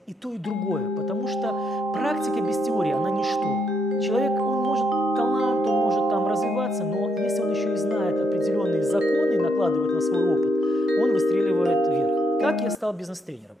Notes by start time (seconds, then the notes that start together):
0.44 G#3
0.71 G4
0.96 C5
1.23 G5
1.46 C6
1.71 G5
1.95 D#4
2.20 G4
2.45 C5
2.69 G5
2.94 C6
3.18 G5
3.42 G#3
3.68 G4
3.91 C5
4.15 G5
4.40 C6
4.65 G5
4.92 D#4
5.16 G4
5.40 C5
5.66 F5 G5
5.91 C6
6.18 G5
6.42 G#3 D#5
6.68 G4
6.93 A#4
7.17 G4 D5
7.42 D#4
7.67 G4
7.91 D#4 C5
8.16 G4
8.41 A#4
8.65 G4
8.90 D#4
9.01 A#4
9.15 G4
9.40 C4
9.64 D#4
9.89 G4
10.14 D#4 G4
10.37 G4
10.63 D#4
10.88 G4 A#4
11.15 D#4
11.40 G4
11.66 D#4 F5
11.91 G4
12.17 D#4
12.41 G#3 D#5
12.66 F4